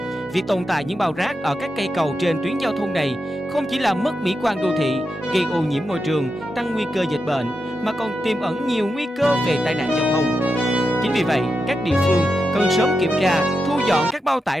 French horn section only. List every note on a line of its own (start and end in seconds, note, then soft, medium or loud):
0.00 0.28 B3 medium
0.31 0.38 G#3 medium
0.49 0.96 F#3 medium
0.99 1.15 B3 medium
1.16 3.84 C#4 loud
3.88 4.51 B3 medium
4.56 5.02 D#4 loud
5.05 5.22 C#4 medium
5.22 5.68 B3 medium
5.72 5.80 G#3 medium
5.91 6.37 F#3 medium
6.41 6.55 A#3 medium
6.57 9.19 B3 medium
9.22 9.85 B3 loud
9.88 10.34 D#4 loud
10.39 10.54 C#4 loud
10.54 11.01 B3 loud
11.03 11.11 G#3 loud
11.21 11.86 F#3 medium
11.90 12.41 C#4 loud
12.58 13.04 F#4 loud
13.07 13.24 D#4 loud
13.24 13.71 C#4 loud
13.73 13.89 B3 loud
13.90 14.11 A#3 loud